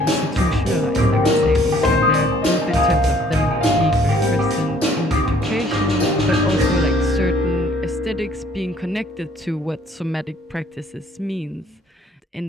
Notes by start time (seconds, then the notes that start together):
Already playing: G3 A#3 C4 D#5 G5 G#5
0.07 snare, closed hi-hat, tambourine, high conga
0.24 muted clean electric guitar stroke
0.36 D#3 A#3 C4 G4, muted fingered electric bass stroke, kick, closed hi-hat
0.53 G1, muted clean electric guitar stroke, kick
0.66 G3 A#3 C4, muted clean electric guitar stroke, closed hi-hat, muted conga
0.84 muted clean electric guitar stroke
0.95 G#1 D#3 A#3 C4, kick, closed hi-hat, muted conga, low conga
0.99 G4
1.13 D#3 A#3 C4 G4
1.24 A#4, muted clean electric guitar stroke, snare, closed hi-hat, tambourine, high conga
1.43 C2, muted clean electric guitar stroke
1.55 F1, kick, open hi-hat, high conga
1.72 D#3 A#3 C4 G4
1.83 A#1 D#3 G#3 C4 C5, muted clean electric guitar stroke, kick, closed hi-hat
2.02 F3 A#3 D#4 G#4
2.12 D5, muted clean electric guitar stroke, closed hi-hat, muted conga
2.32 muted clean electric guitar stroke, muted fingered electric bass stroke
2.42 D#5, snare, closed hi-hat, tambourine, high conga
2.62 muted clean electric guitar stroke
2.71 F5, muted fingered electric bass stroke, kick, closed hi-hat
2.75 F3 A#3 D#4 G#4
2.90 C2, muted clean electric guitar stroke, kick, closed hi-hat
3.04 muted clean electric guitar stroke, kick, closed hi-hat, muted conga
3.20 muted clean electric guitar stroke, muted fingered electric bass stroke
3.31 A#1 F3 A#3 D#5, kick, closed hi-hat, muted conga
3.35 D#4 G#4
3.51 F3 A#3 D#4 G#4
3.61 G1 F5, muted clean electric guitar stroke, snare, closed hi-hat, tambourine, high conga
3.81 muted clean electric guitar stroke
3.93 G#1, kick, open hi-hat, high conga
4.09 D#3 A#3 C4 G4
4.20 G3 A#3 C4 G5, muted clean electric guitar stroke, closed hi-hat, muted conga
4.39 D#3 A#3 C4 G4
4.50 muted clean electric guitar stroke, closed hi-hat, muted conga
4.68 muted clean electric guitar stroke, muted fingered electric bass stroke
4.81 snare, closed hi-hat, tambourine, high conga
4.98 muted clean electric guitar stroke
5.11 D#3 A#3 C4 G4, muted fingered electric bass stroke, kick, closed hi-hat
5.27 G#1, muted clean electric guitar stroke, kick
5.41 muted clean electric guitar stroke, snare, muted conga
5.56 muted clean electric guitar stroke, snare
5.71 G1 D#3 A#3 C4 G4, snare, muted conga
5.86 muted clean electric guitar stroke, snare
6.00 D#3 A#3 C4 G4, snare, tambourine, high conga
6.15 G#1, muted clean electric guitar stroke, snare
6.29 G1 D#3 A#3 C4 G4, snare, high conga
6.46 muted clean electric guitar stroke, snare
6.53 D#3
6.57 D#3 A#3 C4 D4, kick, tambourine, muted conga
6.61 C2 D4 G4, crash
6.67 A#4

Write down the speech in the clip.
institutionalized. I would say also in there, both in terms of them being very present in educations, but also like certain aesthetics being connected to what somatic practices means. In